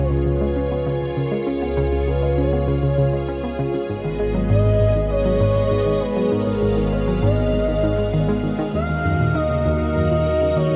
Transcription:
Already playing: C#2 F4 G#4 C#5
0.09 C#3 B4
0.26 C#3 B4
0.41 G#3
0.56 C#4
0.71 B3
0.86 C#3
1.02 C#3
1.17 C#3 A#4
1.32 G#3
1.47 C#2 C#4 G#4
1.62 B3
1.77 C#3
1.92 C#3
2.07 C#3 B4
2.22 G#3
2.38 C#4 C#5
2.53 B3
2.68 C#3
2.83 C#3
2.98 C#3
3.13 G#3
3.29 C#4
3.44 B3
3.59 C#3
3.74 C#3
3.89 G#1 G#2 G#3 B3 D#5
4.04 D#3
4.19 G#3
4.35 F#3
4.50 G#2 D#5
4.65 G#2
4.80 G#2
4.96 D#3
5.11 G#3 C#5
5.26 F#3
5.41 G#2
5.56 G#2
5.71 G#2
5.86 D#3
6.01 G#3 B4
6.16 F#3
6.32 G#2 A#4 F5
6.47 G#2
6.62 G#2
6.77 D#3
6.93 G#3 C#5
7.08 F#3
7.23 G#2 D#5
7.38 G#2
7.53 G#2
7.68 D#3
7.83 G#2
7.98 G#3
8.14 D#3
8.29 G#3
8.44 D#3
8.59 D#3
8.74 D#2 D#4 F#4 A#4 F5
8.89 D#2
9.04 F#2
9.20 A#2
9.35 D#3 D#5
9.50 C#3
9.65 D#2
9.80 D#2
9.95 F#2 D#5
10.11 A#2
10.26 D#3
10.41 C#3
10.56 D#2 C#5
10.71 D#2

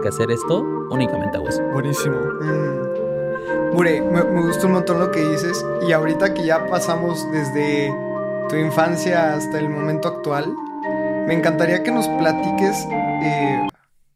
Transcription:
Already playing: D2 D3 A4
0.19 F4
0.43 D#2 D#3 D#4 G4
0.95 F2 F3 D4 D5
1.47 D#2 D#3 D#4 C5
1.74 F4
1.98 D2 D3 G4 A#4
2.47 C2 C3 F4 C5
2.97 D2 D3
3.49 D#2 D#3 D#4 C5
3.74 F2 F3
3.98 G2 G3
4.23 D#2 D#3
4.49 D2 D3 F4 D5
4.74 G4
4.99 C2 C3 G#4
5.27 G4
5.51 D2 D3 F4 D5
5.77 D#2 D#3
6.04 F2 F3 D#4
6.58 C2 C3 G4 D#5
6.84 F4
7.11 D#4
7.38 D4
7.63 D#4
7.90 F4
8.17 G4
8.45 F4
8.72 D#4
9.79 G4
10.06 F4
10.33 D#4
10.59 D4
10.84 C2 C3 D#4 D#5
11.37 D2 D3
11.88 D#2 D#3 G5
12.15 F2 F3
12.40 G2 G3
12.65 D#2 D#3
12.92 D2 D3 D4 F5
13.42 C2 C3 G#5

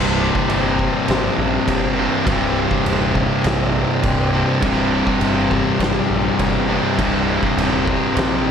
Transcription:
Already playing: C1 C2 G2 C3 G3 C4
0.35 kick
0.48 G1, crash
0.79 kick
1.08 G#1, snare, crash
1.37 A#1
1.68 G1, kick, crash
1.96 G2 C3
2.00 C2
2.26 C1 C2 G2, kick, crash
2.30 C3
2.71 kick
2.86 D#1, crash
3.15 kick
3.44 A#1, snare, crash
4.03 C1, kick, crash
4.33 C2 G2 C3
4.61 C1 C2 G2 C3, kick, crash
5.07 kick
5.20 G1, crash
5.51 kick
5.79 G#1, snare, crash
6.09 A#1
6.39 G1, kick, crash
6.68 C2 G2 C3
6.97 C1 C2 G2 C3, kick, crash
7.43 kick
7.56 D#1, crash
7.87 kick
8.16 A#1, snare, crash

